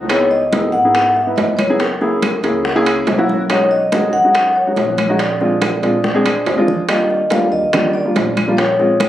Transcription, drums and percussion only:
0.09 high bongo medium
0.09 high conga soft
0.09 high timbale medium
0.09 claves medium
0.31 high bongo soft
0.31 high conga soft
0.53 high bongo medium
0.53 high conga medium
0.53 high timbale medium
0.53 low timbale medium
0.74 high conga soft
0.95 high bongo medium
0.95 high conga soft
0.95 high timbale medium
0.95 claves medium
1.16 high bongo soft
1.16 high conga soft
1.38 high bongo soft
1.38 low bongo medium
1.38 high conga medium
1.38 high timbale medium
1.38 low timbale medium
1.59 high bongo soft
1.59 high conga medium
1.59 high timbale medium
1.59 claves medium
1.80 high bongo medium
1.80 high conga soft
1.80 high timbale medium
2.01 high bongo soft
2.01 high conga soft
2.22 high bongo medium
2.22 high conga medium
2.22 high timbale medium
2.22 low timbale soft
2.22 claves medium
2.44 high conga soft
2.44 high timbale medium
2.65 high bongo medium
2.65 high conga soft
2.86 high bongo soft
2.86 high conga soft
2.86 high timbale medium
2.86 claves medium
3.07 high bongo soft
3.07 low bongo medium
3.07 high conga medium
3.07 high timbale medium
3.07 low timbale medium
3.29 high bongo soft
3.29 high conga medium
3.50 high bongo medium
3.50 high conga soft
3.50 high timbale medium
3.50 claves medium
3.71 high bongo soft
3.71 high conga soft
3.92 high bongo medium
3.92 high conga medium
3.92 high timbale medium
3.92 low timbale medium
4.14 high conga soft
4.34 high bongo medium
4.34 high conga soft
4.34 high timbale medium
4.34 claves medium
4.56 high bongo soft
4.56 high conga soft
4.76 high bongo soft
4.76 low bongo medium
4.76 high conga medium
4.76 high timbale medium
4.76 low timbale medium
4.98 high bongo soft
4.98 high conga medium
4.98 high timbale medium
4.98 claves medium
5.19 high bongo medium
5.19 high conga soft
5.19 high timbale medium
5.41 high bongo soft
5.41 high conga soft
5.62 high bongo medium
5.62 high conga medium
5.62 high timbale medium
5.62 low timbale medium
5.62 claves medium
5.83 high conga soft
5.83 high timbale soft
6.04 high bongo medium
6.04 high conga medium
6.25 high bongo soft
6.25 high conga medium
6.25 high timbale medium
6.25 claves medium
6.46 high bongo soft
6.46 low bongo medium
6.46 high timbale medium
6.46 low timbale medium
6.68 high bongo soft
6.68 low conga medium
6.89 high bongo medium
6.89 high conga soft
6.89 high timbale medium
6.89 claves medium
7.10 high bongo soft
7.10 high conga soft
7.30 high bongo medium
7.30 high conga medium
7.30 high timbale medium
7.30 low timbale medium
7.53 high conga soft
7.73 high bongo medium
7.73 high conga soft
7.73 low conga medium
7.73 high timbale medium
7.73 claves medium
7.95 high bongo soft
7.95 high conga soft
8.16 high bongo soft
8.16 low bongo medium
8.16 high conga medium
8.16 high timbale medium
8.16 low timbale medium
8.37 high bongo soft
8.37 high conga medium
8.37 high timbale medium
8.37 claves medium
8.58 high bongo medium
8.58 high conga soft
8.58 high timbale medium
8.80 high bongo soft
8.80 high conga soft
9.00 high bongo medium
9.00 high conga medium
9.00 high timbale medium
9.00 low timbale medium
9.00 claves medium

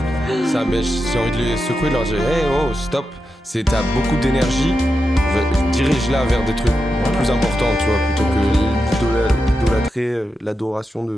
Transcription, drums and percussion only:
3.67 kick loud
3.67 crash loud
4.04 closed hi-hat medium
4.42 snare loud
4.42 closed hi-hat loud
4.79 closed hi-hat medium
5.17 kick medium
5.17 closed hi-hat medium
5.54 kick medium
5.54 closed hi-hat medium
5.92 snare loud
5.92 closed hi-hat medium
6.30 kick medium
6.30 closed hi-hat medium
6.67 kick loud
6.67 closed hi-hat medium
7.05 closed hi-hat medium
7.42 snare loud
7.42 closed hi-hat loud
7.79 closed hi-hat medium
8.17 closed hi-hat medium
8.54 kick medium
8.54 closed hi-hat medium
8.92 snare loud
8.92 closed hi-hat medium
9.30 kick medium
9.30 closed hi-hat medium
9.48 kick medium
9.67 kick loud
9.67 closed hi-hat medium

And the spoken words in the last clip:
exemple, hein. Ça, ben, j'ai envie de les secouer, de leur dire, hey, oh, stop. C'est, t'as beaucoup d'énergie. Dirige-la vers des trucs Voilà. plus importants, tu vois, plutôt Donc, que euh, l'idola- idolâtrer, euh, l'adoration de.